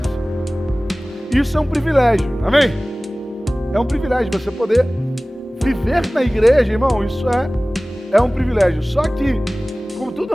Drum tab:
HH |x-x-x-x-x-x-x-x-|x-x-x-x-x-x-x-x-|x-x-x-x-x-x-xxo-|
SD |----o-------o---|----o-------o---|----o-------o---|
BD |o--o--oo--oo----|o-o-------oo-o--|o--o--oo--oo----|